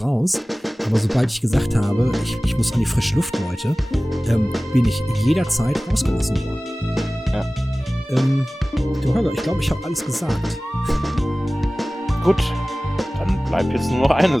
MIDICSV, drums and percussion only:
0, 0, Header, 1, 2, 480
1, 0, Start_track
1, 0, Key_signature, -2, "minor"
1, 0, Tempo, 602410
1, 1222, Time_signature, 4, 2, 24, 8
1, 11458, End_track
2, 0, Start_track
2, 0, Title_t, "Drums"
2, 270, Note_on_c, 9, 38, 59
2, 350, Note_off_c, 9, 38, 0
2, 391, Note_on_c, 9, 38, 66
2, 470, Note_off_c, 9, 38, 0
2, 510, Note_on_c, 9, 38, 77
2, 590, Note_off_c, 9, 38, 0
2, 631, Note_on_c, 9, 38, 75
2, 711, Note_off_c, 9, 38, 0
2, 751, Note_on_c, 9, 38, 84
2, 831, Note_off_c, 9, 38, 0
2, 872, Note_on_c, 9, 38, 89
2, 951, Note_off_c, 9, 38, 0
2, 983, Note_on_c, 9, 45, 84
2, 1062, Note_off_c, 9, 45, 0
2, 1221, Note_on_c, 9, 36, 104
2, 1222, Note_on_c, 9, 42, 88
2, 1301, Note_off_c, 9, 36, 0
2, 1302, Note_off_c, 9, 42, 0
2, 1453, Note_on_c, 9, 42, 57
2, 1533, Note_off_c, 9, 42, 0
2, 1698, Note_on_c, 9, 42, 75
2, 1700, Note_on_c, 9, 38, 102
2, 1778, Note_off_c, 9, 42, 0
2, 1780, Note_off_c, 9, 38, 0
2, 1934, Note_on_c, 9, 42, 62
2, 1942, Note_on_c, 9, 36, 77
2, 2014, Note_off_c, 9, 42, 0
2, 2022, Note_off_c, 9, 36, 0
2, 2059, Note_on_c, 9, 42, 42
2, 2139, Note_off_c, 9, 42, 0
2, 2169, Note_on_c, 9, 42, 85
2, 2249, Note_off_c, 9, 42, 0
2, 2410, Note_on_c, 9, 42, 69
2, 2490, Note_off_c, 9, 42, 0
2, 2654, Note_on_c, 9, 42, 82
2, 2658, Note_on_c, 9, 38, 102
2, 2734, Note_off_c, 9, 42, 0
2, 2738, Note_off_c, 9, 38, 0
2, 2901, Note_on_c, 9, 46, 38
2, 2981, Note_off_c, 9, 46, 0
2, 3017, Note_on_c, 9, 36, 80
2, 3022, Note_on_c, 9, 38, 29
2, 3097, Note_off_c, 9, 36, 0
2, 3102, Note_off_c, 9, 38, 0
2, 3135, Note_on_c, 9, 42, 83
2, 3139, Note_on_c, 9, 36, 102
2, 3214, Note_off_c, 9, 42, 0
2, 3219, Note_off_c, 9, 36, 0
2, 3272, Note_on_c, 9, 38, 31
2, 3352, Note_off_c, 9, 38, 0
2, 3374, Note_on_c, 9, 42, 54
2, 3454, Note_off_c, 9, 42, 0
2, 3618, Note_on_c, 9, 42, 76
2, 3620, Note_on_c, 9, 38, 102
2, 3697, Note_off_c, 9, 42, 0
2, 3700, Note_off_c, 9, 38, 0
2, 3857, Note_on_c, 9, 42, 64
2, 3864, Note_on_c, 9, 36, 75
2, 3936, Note_off_c, 9, 42, 0
2, 3944, Note_off_c, 9, 36, 0
2, 4101, Note_on_c, 9, 42, 87
2, 4180, Note_off_c, 9, 42, 0
2, 4335, Note_on_c, 9, 42, 68
2, 4414, Note_off_c, 9, 42, 0
2, 4579, Note_on_c, 9, 42, 84
2, 4583, Note_on_c, 9, 38, 111
2, 4659, Note_off_c, 9, 42, 0
2, 4663, Note_off_c, 9, 38, 0
2, 4703, Note_on_c, 9, 36, 83
2, 4783, Note_off_c, 9, 36, 0
2, 4824, Note_on_c, 9, 36, 81
2, 4828, Note_on_c, 9, 42, 56
2, 4903, Note_off_c, 9, 36, 0
2, 4907, Note_off_c, 9, 42, 0
2, 4943, Note_on_c, 9, 36, 81
2, 5022, Note_off_c, 9, 36, 0
2, 5064, Note_on_c, 9, 36, 106
2, 5066, Note_on_c, 9, 42, 91
2, 5144, Note_off_c, 9, 36, 0
2, 5146, Note_off_c, 9, 42, 0
2, 5304, Note_on_c, 9, 42, 55
2, 5384, Note_off_c, 9, 42, 0
2, 5550, Note_on_c, 9, 42, 70
2, 5552, Note_on_c, 9, 38, 107
2, 5630, Note_off_c, 9, 42, 0
2, 5632, Note_off_c, 9, 38, 0
2, 5790, Note_on_c, 9, 36, 73
2, 5790, Note_on_c, 9, 42, 62
2, 5869, Note_off_c, 9, 36, 0
2, 5869, Note_off_c, 9, 42, 0
2, 5908, Note_on_c, 9, 42, 44
2, 5988, Note_off_c, 9, 42, 0
2, 6023, Note_on_c, 9, 42, 83
2, 6103, Note_off_c, 9, 42, 0
2, 6157, Note_on_c, 9, 42, 48
2, 6237, Note_off_c, 9, 42, 0
2, 6261, Note_on_c, 9, 42, 73
2, 6341, Note_off_c, 9, 42, 0
2, 6505, Note_on_c, 9, 42, 89
2, 6509, Note_on_c, 9, 38, 108
2, 6585, Note_off_c, 9, 42, 0
2, 6589, Note_off_c, 9, 38, 0
2, 6751, Note_on_c, 9, 42, 60
2, 6830, Note_off_c, 9, 42, 0
2, 6865, Note_on_c, 9, 36, 84
2, 6872, Note_on_c, 9, 38, 30
2, 6945, Note_off_c, 9, 36, 0
2, 6952, Note_off_c, 9, 38, 0
2, 6987, Note_on_c, 9, 36, 101
2, 6989, Note_on_c, 9, 42, 82
2, 7067, Note_off_c, 9, 36, 0
2, 7068, Note_off_c, 9, 42, 0
2, 7117, Note_on_c, 9, 38, 32
2, 7197, Note_off_c, 9, 38, 0
2, 7220, Note_on_c, 9, 42, 59
2, 7299, Note_off_c, 9, 42, 0
2, 7467, Note_on_c, 9, 42, 74
2, 7469, Note_on_c, 9, 38, 91
2, 7547, Note_off_c, 9, 42, 0
2, 7549, Note_off_c, 9, 38, 0
2, 7709, Note_on_c, 9, 42, 64
2, 7710, Note_on_c, 9, 36, 82
2, 7788, Note_off_c, 9, 42, 0
2, 7790, Note_off_c, 9, 36, 0
2, 7824, Note_on_c, 9, 42, 46
2, 7904, Note_off_c, 9, 42, 0
2, 7953, Note_on_c, 9, 38, 46
2, 8033, Note_off_c, 9, 38, 0
2, 8071, Note_on_c, 9, 38, 44
2, 8151, Note_off_c, 9, 38, 0
2, 8195, Note_on_c, 9, 38, 62
2, 8275, Note_off_c, 9, 38, 0
2, 8314, Note_on_c, 9, 38, 59
2, 8394, Note_off_c, 9, 38, 0
2, 8675, Note_on_c, 9, 38, 87
2, 8754, Note_off_c, 9, 38, 0
2, 8791, Note_on_c, 9, 38, 77
2, 8871, Note_off_c, 9, 38, 0
2, 8906, Note_on_c, 9, 36, 104
2, 8906, Note_on_c, 9, 42, 89
2, 8985, Note_off_c, 9, 36, 0
2, 8985, Note_off_c, 9, 42, 0
2, 9141, Note_on_c, 9, 42, 59
2, 9220, Note_off_c, 9, 42, 0
2, 9270, Note_on_c, 9, 36, 93
2, 9350, Note_off_c, 9, 36, 0
2, 9390, Note_on_c, 9, 42, 71
2, 9392, Note_on_c, 9, 38, 98
2, 9470, Note_off_c, 9, 42, 0
2, 9472, Note_off_c, 9, 38, 0
2, 9627, Note_on_c, 9, 42, 66
2, 9632, Note_on_c, 9, 36, 70
2, 9707, Note_off_c, 9, 42, 0
2, 9712, Note_off_c, 9, 36, 0
2, 9752, Note_on_c, 9, 42, 43
2, 9831, Note_off_c, 9, 42, 0
2, 9865, Note_on_c, 9, 36, 89
2, 9865, Note_on_c, 9, 42, 91
2, 9944, Note_off_c, 9, 36, 0
2, 9945, Note_off_c, 9, 42, 0
2, 9997, Note_on_c, 9, 42, 45
2, 10077, Note_off_c, 9, 42, 0
2, 10101, Note_on_c, 9, 42, 74
2, 10181, Note_off_c, 9, 42, 0
2, 10344, Note_on_c, 9, 42, 82
2, 10348, Note_on_c, 9, 38, 105
2, 10424, Note_off_c, 9, 42, 0
2, 10428, Note_off_c, 9, 38, 0
2, 10588, Note_on_c, 9, 36, 83
2, 10589, Note_on_c, 9, 42, 53
2, 10668, Note_off_c, 9, 36, 0
2, 10669, Note_off_c, 9, 42, 0
2, 10715, Note_on_c, 9, 38, 29
2, 10794, Note_off_c, 9, 38, 0
2, 10828, Note_on_c, 9, 42, 82
2, 10908, Note_off_c, 9, 42, 0
2, 10961, Note_on_c, 9, 38, 30
2, 11041, Note_off_c, 9, 38, 0
2, 11065, Note_on_c, 9, 42, 57
2, 11144, Note_off_c, 9, 42, 0
2, 11193, Note_on_c, 9, 36, 97
2, 11272, Note_off_c, 9, 36, 0
2, 11310, Note_on_c, 9, 42, 78
2, 11312, Note_on_c, 9, 38, 98
2, 11389, Note_off_c, 9, 42, 0
2, 11391, Note_off_c, 9, 38, 0
2, 11458, End_track
0, 0, End_of_file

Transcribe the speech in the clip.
raus. Aber sobald ich gesagt habe, ich, ich muss an die frische Luft, Leute, ähm, bin ich jederzeit rausgelassen worden. Ja. Ähm, du Holger, ich glaube, ich habe alles gesagt. Gut, dann bleibt jetzt nur noch eine